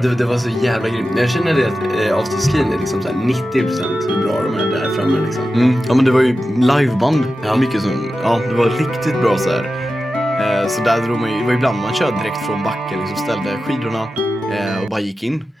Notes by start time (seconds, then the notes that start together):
0.04 G2 B3 F#4
0.30 E4
0.54 G4
0.80 E4
1.05 G4
1.31 F#4
1.55 G4
1.81 F#4
2.05 E4
2.31 G4
2.56 A4
2.81 G4
3.06 F#4
3.32 E4 A4
3.58 A2 C4
3.78 F4
3.83 E4 F#4
4.08 E4 G4
4.34 E4
4.58 E4 G4
4.84 F#4
5.03 F#4
5.09 E4 G4
5.35 F#4
5.61 E4
5.86 G4
6.11 A4
6.37 G4
6.62 F#4
6.88 E4
7.12 C3 G4
7.38 G4 A4
7.63 E4
7.88 G4
8.13 E4 B4
8.38 G4
8.63 F#4 A4
8.88 E4 B4
9.14 F#4
9.39 G4
9.63 E4 C5
9.89 C4 D5
10.14 D4 E5
10.39 E4
10.64 D3 F#4 D5
10.89 A4
11.14 D4
11.39 F#4
11.65 D4
11.90 F#4
12.16 E4
12.41 D4
12.66 E4
12.91 F#4
13.16 D4
13.42 C4
13.66 D4
13.92 E4
14.16 A2 E4 G4
14.42 A4
14.67 E4 A4